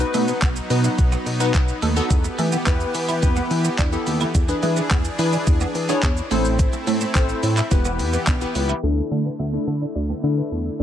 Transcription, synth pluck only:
0.00 0.37 B3 medium
0.00 0.38 D#4 medium
0.00 0.38 F#4 medium
0.00 0.38 B4 loud
0.70 1.08 B3 medium
0.70 1.08 D#4 medium
0.70 1.08 F#4 medium
0.70 1.08 B4 medium
1.40 1.70 B3 loud
1.40 1.70 D#4 medium
1.40 1.70 F#4 medium
1.40 1.70 B4 loud
1.96 2.10 B3 loud
1.96 2.10 D#4 medium
1.96 2.11 F#4 medium
1.96 2.11 A4 loud
2.66 2.96 B3 loud
2.66 2.96 E4 medium
2.66 2.96 G4 medium
2.66 2.97 B4 loud
3.22 3.60 B3 loud
3.22 3.60 E4 medium
3.22 3.60 G4 medium
3.22 3.60 B4 loud
3.92 4.22 B3 medium
3.92 4.22 E4 medium
3.92 4.23 G4 medium
3.92 4.23 A4 loud
4.48 4.86 D4 medium
4.48 4.86 E4 medium
4.48 4.86 G#4 medium
4.48 4.86 B4 loud
5.18 5.56 D4 medium
5.18 5.56 E4 medium
5.18 5.56 G#4 medium
5.18 5.56 B4 loud
5.89 6.19 D4 medium
5.89 6.19 E4 medium
5.89 6.19 G#4 medium
5.89 6.19 C#5 loud
6.31 6.98 C4 medium
6.31 6.98 E4 medium
6.31 6.98 A4 medium
6.31 6.98 C5 medium
7.15 7.45 C4 loud
7.15 7.45 E4 medium
7.15 7.45 A4 medium
7.15 7.45 C5 loud
7.71 8.09 B3 medium
7.71 8.09 E4 medium
7.71 8.09 G4 medium
7.71 8.09 B4 loud
8.41 8.71 B3 medium
8.41 8.71 E4 medium
8.41 8.71 G4 medium
8.41 8.71 B4 loud
8.83 9.21 A3 medium
8.83 9.21 D4 medium
8.83 9.21 E4 medium
8.83 9.21 A4 loud
9.53 9.91 A3 medium
9.53 9.91 D4 medium
9.53 9.91 E4 medium
9.53 9.91 A4 loud
10.23 10.53 A3 medium
10.23 10.53 D4 medium
10.23 10.54 E4 medium
10.23 10.54 A4 loud

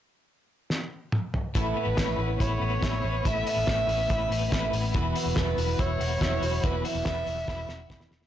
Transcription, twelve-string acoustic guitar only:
1.54 1.96 A2 medium
1.54 1.96 A3 medium
1.54 1.99 B3 medium
1.54 1.97 C#4 medium
1.54 1.99 E4 medium
1.97 2.19 A2 medium
1.97 2.19 A3 medium
1.97 2.20 B3 medium
1.97 2.19 C#4 medium
1.97 2.17 E4 medium
2.18 2.41 B3 soft
2.18 2.40 C#4 soft
2.18 2.40 E4 soft
2.40 2.82 A3 medium
2.40 2.84 B3 soft
2.40 2.83 C#4 soft
2.40 2.84 E4 medium
2.82 3.04 A2 medium
2.82 3.04 A3 medium
2.82 3.04 B3 medium
2.82 3.04 C#4 medium
2.82 3.02 E4 medium
3.03 3.25 B3 medium
3.03 3.25 C#4 soft
3.03 3.25 E4 medium
3.25 3.66 A2 medium
3.25 3.67 A3 medium
3.25 3.68 B3 medium
3.25 3.67 C#4 medium
3.25 3.69 E4 medium
3.67 3.88 A2 medium
3.67 3.89 A3 medium
3.67 3.89 B3 medium
3.67 3.89 C#4 medium
3.67 3.87 E4 medium
3.88 4.11 B3 soft
3.88 4.10 C#4 soft
3.88 4.10 E4 soft
4.09 4.51 A3 medium
4.09 4.53 B3 medium
4.09 4.52 C#4 medium
4.09 4.54 E4 medium
4.52 4.73 A2 medium
4.52 4.73 A3 medium
4.52 4.74 B3 medium
4.52 4.74 C#4 medium
4.52 4.72 E4 medium
4.73 4.95 B3 soft
4.73 4.95 C#4 soft
4.73 4.94 E4 medium
4.94 5.36 E2 medium
4.94 5.37 E3 medium
4.94 5.38 F#3 medium
4.94 5.38 B3 medium
4.94 5.39 E4 medium
4.94 5.38 F#4 medium
5.37 5.58 E2 medium
5.37 5.58 E3 medium
5.37 5.59 F#3 medium
5.37 5.59 B3 medium
5.37 5.56 E4 medium
5.37 5.57 F#4 medium
5.57 5.77 F#3 soft
5.57 5.79 B3 soft
5.57 5.79 E4 medium
5.57 5.79 F#4 soft
5.79 6.22 F#3 medium
5.79 6.22 B3 medium
5.79 6.23 E4 medium
5.79 6.23 F#4 medium
6.21 6.42 E2 medium
6.21 6.43 E3 medium
6.21 6.43 F#3 medium
6.21 6.43 B3 medium
6.21 6.41 E4 medium
6.21 6.42 F#4 medium
6.42 6.63 F#3 soft
6.42 6.63 B3 soft
6.42 6.63 E4 medium
6.42 6.64 F#4 medium
6.63 7.05 E2 medium
6.63 7.05 E3 medium
6.63 7.06 F#3 medium
6.63 7.06 B3 medium
6.63 7.07 E4 medium
6.63 7.07 F#4 medium
7.05 7.27 E2 medium
7.05 7.27 E3 medium
7.05 7.27 F#3 medium
7.05 7.27 B3 medium
7.05 7.25 E4 medium
7.05 7.26 F#4 medium
7.26 7.46 F#3 soft
7.26 7.47 B3 soft
7.26 7.48 E4 medium
7.26 7.48 F#4 medium
7.47 7.90 F#3 soft
7.47 7.91 B3 medium
7.47 7.91 E4 medium
7.47 7.91 F#4 medium
7.90 8.11 E2 medium
7.90 8.11 E3 medium
7.90 8.12 F#3 medium
7.90 8.12 B3 medium
7.90 8.09 E4 loud
7.90 8.11 F#4 medium
8.10 8.26 F#3 soft
8.10 8.26 B3 soft
8.10 8.26 E4 medium
8.10 8.26 F#4 soft

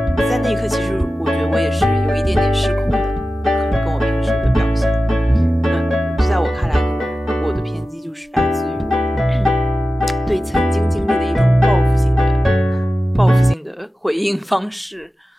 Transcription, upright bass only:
0.07 0.17 E2 medium
0.18 0.95 A1 medium
1.00 1.77 E2 medium
1.81 2.21 G1 medium
2.25 2.34 D2 medium
2.35 3.13 G1 medium
3.16 3.68 D2 medium
3.72 4.39 A1 medium
4.43 4.53 B1 medium
4.55 5.36 A1 medium
5.36 6.14 E2 medium
6.18 6.58 D2 medium
6.62 6.72 A2 medium
6.72 7.50 D2 medium
7.55 7.81 A1 medium
8.36 8.77 E2 medium
8.80 9.18 D2 medium
9.18 10.23 B1 medium
10.27 10.52 D2 medium
10.54 10.94 E2 medium
10.98 11.33 D2 medium
11.36 12.41 B1 medium
12.45 13.12 F#2 medium
13.15 13.51 B1 medium

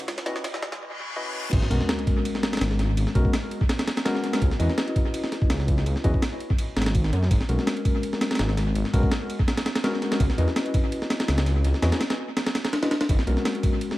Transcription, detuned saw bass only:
0.08 0.17 C#2 loud
0.26 0.35 E2 medium
1.53 1.61 G#1 loud
1.71 1.79 B1 medium
2.61 2.96 G#1 medium
2.97 3.06 G#1 loud
3.15 3.24 B1 medium
4.42 4.50 C#2 loud
4.60 4.68 E2 medium
5.50 5.85 C#2 medium
5.86 5.95 C#2 loud
6.04 6.13 E2 medium
6.76 7.11 G#1 medium
7.13 7.29 F#2 loud
7.31 7.40 G#1 loud
7.49 7.58 B1 medium
8.39 8.74 G#1 medium
8.75 8.84 G#1 loud
8.94 9.02 B1 medium
10.20 10.29 C#2 loud
10.38 10.47 E2 medium
11.28 11.63 C#2 medium
11.64 11.73 C#2 loud
11.82 11.91 E2 medium
13.09 13.18 G#1 loud
13.27 13.36 B1 medium

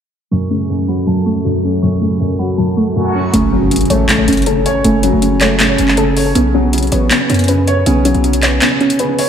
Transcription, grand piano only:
0.32 0.68 F#2 medium
0.50 1.45 C#3 medium
0.69 1.06 F#2 medium
0.88 1.83 F#3 medium
1.07 1.43 F#2 medium
1.26 2.20 A3 medium
1.45 1.81 F#2 medium
1.64 2.58 C#4 medium
1.83 2.19 F#2 medium
2.01 2.96 C#3 medium
2.20 2.57 F#2 medium
2.39 3.33 F#3 medium
2.58 2.94 F#2 medium
2.77 3.33 A3 medium
2.96 3.33 F#2 medium
3.15 3.34 C#4 medium
3.34 3.70 C#3 medium
3.52 4.47 F#3 medium
3.71 4.07 C#3 medium
3.90 4.85 A3 medium
4.09 4.45 C#3 medium
4.28 5.22 C#4 medium
4.47 4.83 C#3 medium
4.66 5.60 C#5 loud
4.84 5.21 C#3 medium
5.04 5.98 F#3 medium
5.22 5.58 C#3 medium
5.41 6.35 A3 medium
5.60 5.96 C#3 medium
5.79 6.35 C#4 medium
5.98 6.34 C#3 medium
6.17 6.35 C#5 medium
6.35 6.72 C#3 loud
6.55 7.49 F#3 medium
6.73 7.09 C#3 medium
6.92 7.86 B3 medium
7.11 7.47 C#3 medium
7.30 8.24 C#4 medium
7.49 7.85 C#3 medium
7.67 8.62 C#5 medium
7.86 8.23 C#3 loud
8.05 8.99 F#3 medium
8.24 8.60 C#3 medium
8.43 9.28 B3 medium
8.62 8.98 C#3 medium
8.81 9.28 C#4 medium
9.00 9.28 C#3 medium
9.19 9.28 C#5 medium

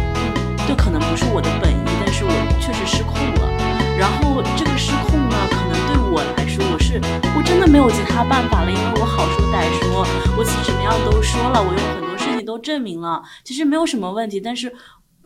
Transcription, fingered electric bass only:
0.00 0.29 E1 medium
0.35 0.72 B1 medium
0.78 1.15 G#1 medium
1.21 1.58 G#1 loud
1.64 2.01 A1 loud
2.07 2.50 F#1 medium
2.50 2.87 E1 medium
2.93 3.30 E1 medium
3.36 3.73 F#1 loud
3.80 4.16 C#2 medium
4.22 4.59 B1 medium
4.65 5.02 A1 medium
5.08 5.45 B1 loud
5.52 5.94 A1 medium
5.94 6.31 B1 medium
6.38 6.74 D#2 medium
6.81 7.17 E2 loud
7.24 7.60 B1 medium
7.66 8.03 D#2 loud
8.09 8.46 E2 medium
8.53 8.89 F#2 loud
8.96 9.32 C#2 medium
9.39 9.76 E2 medium
9.82 10.19 A#1 medium
10.25 10.62 B1 loud
10.68 11.11 F#1 medium
11.11 11.55 B1 loud
11.55 11.92 D#2 medium

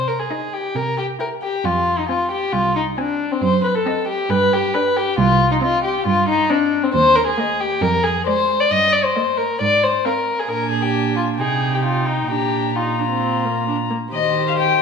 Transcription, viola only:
0.31 0.64 D#4 soft
1.19 1.53 E4 soft
2.09 2.42 C4 soft
2.98 3.31 C4 soft
3.86 4.19 C4 medium
4.75 5.07 D4 medium
5.62 5.94 C4 medium
6.50 6.83 C4 soft
7.38 7.71 A#3 medium
8.27 8.60 G#3 soft
9.17 9.50 A#3 medium
10.06 10.38 C4 soft
10.50 11.41 D4 soft
11.40 12.32 D#4 soft
12.31 12.76 D4 soft
12.77 13.01 D#4 soft
12.99 13.10 D4 soft
13.10 13.47 C4 soft
13.45 13.67 A#3 soft
13.68 13.76 D4 soft
13.90 13.98 A#3 soft
14.13 14.81 G4 soft

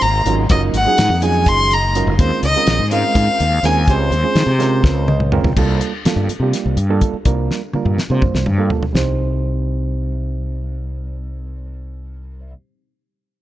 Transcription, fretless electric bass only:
0.02 0.25 G#1 medium
0.25 0.49 G#1 medium
0.50 0.73 F#1 loud
0.73 0.85 G#1 medium
0.98 1.09 G#2 medium
1.09 1.44 F2 medium
1.46 2.03 F#1 medium
2.07 2.18 F#1 medium
2.19 2.30 D#2 medium
2.43 2.54 C#2 medium
2.56 muted fretless electric bass stroke soft
2.67 2.79 A#1 medium
2.79 3.02 G#2 medium
3.16 3.27 G#2 loud
3.40 3.62 D#2 medium
3.63 3.86 D#2 medium
3.88 4.10 C#2 loud
4.11 4.23 D#2 medium
4.35 4.46 D#3 loud
4.47 4.81 C3 medium
4.84 5.40 C#2 medium
5.44 5.56 C#2 loud
5.57 5.79 C2 medium
6.05 muted fretless electric bass stroke soft
6.16 6.27 G2 medium
6.28 muted fretless electric bass stroke soft
6.40 6.52 C3 medium
6.66 6.76 C2 medium
6.77 7.00 G2 medium
7.13 muted fretless electric bass stroke soft
7.25 7.48 C2 medium
7.74 muted fretless electric bass stroke soft
7.85 7.97 G2 medium
7.98 muted fretless electric bass stroke soft
8.10 8.21 C3 medium
8.34 8.45 C2 medium
8.46 8.69 G2 medium
8.82 muted fretless electric bass stroke soft
8.95 12.53 C2 medium

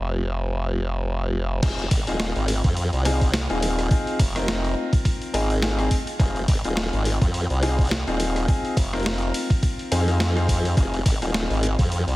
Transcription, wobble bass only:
0.00 1.60 F1 medium
1.63 1.89 F1 loud
1.91 2.05 G#1 loud
2.07 2.33 D#1 loud
2.36 2.62 G#1 medium
2.64 2.90 F2 loud
2.93 3.47 C2 loud
3.50 3.89 D#1 medium
4.19 4.75 F1 loud
5.34 5.89 G#1 medium
6.20 6.46 F1 loud
6.48 6.62 G#1 loud
6.64 6.90 D#1 loud
6.93 7.19 G#1 loud
7.21 7.47 F2 loud
7.50 8.05 C2 loud
8.07 8.46 D#1 medium
8.77 9.32 F1 loud
9.92 10.75 F2 medium
10.77 11.04 F1 loud
11.06 11.19 G#1 loud
11.21 11.47 D#1 loud
11.50 11.76 G#1 medium
11.79 12.05 F2 loud
12.07 12.15 C2 loud

